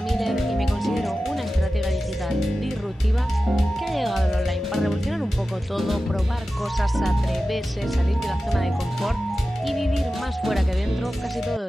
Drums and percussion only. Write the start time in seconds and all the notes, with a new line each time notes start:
0.09 hi-hat pedal, ride
0.26 ride
0.38 snare, ride
0.56 kick
0.68 hi-hat pedal, ride
0.84 ride
0.96 ride
1.25 hi-hat pedal, ride
1.35 snare
1.42 snare, ride
1.54 ride
1.72 kick
1.83 hi-hat pedal, ride
2.01 ride
2.13 ride
2.31 ride
2.42 hi-hat pedal, ride
2.71 ride
3.00 hi-hat pedal, ride
3.18 ride
3.29 ride
3.58 hi-hat pedal, ride
3.76 ride
3.87 ride
4.04 snare
4.16 hi-hat pedal, ride
4.33 kick, ride
4.45 ride
4.63 snare
4.74 hi-hat pedal, ride
4.92 ride
5.03 ride
5.32 hi-hat pedal, ride
5.48 ride
5.77 snare
5.88 snare, hi-hat pedal
6.06 floor tom
6.19 kick, crash
6.36 snare
6.47 hi-hat pedal, ride
6.65 ride
6.77 ride
7.06 hi-hat pedal, ride
7.16 snare
7.23 snare, ride
7.35 ride
7.63 hi-hat pedal, ride
7.82 ride
7.93 ride
8.22 hi-hat pedal, ride
8.40 ride
8.51 ride
8.80 hi-hat pedal, ride
8.90 snare
8.98 snare, ride
9.38 hi-hat pedal, ride
9.56 ride
9.67 ride
9.85 kick
9.96 hi-hat pedal, ride
10.13 snare, ride
10.43 snare
10.55 snare, hi-hat pedal
10.73 kick, crash
11.13 hi-hat pedal, ride
11.30 ride
11.43 ride